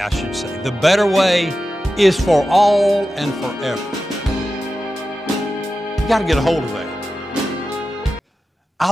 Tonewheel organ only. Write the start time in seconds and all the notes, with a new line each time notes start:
0.12 F3 A#3 C4 D#4 G5
2.21 F3 C#4 D#4 F4
2.29 G5
4.25 D#3 G#3 C4 G5
6.31 D#3 G#3 C4 F4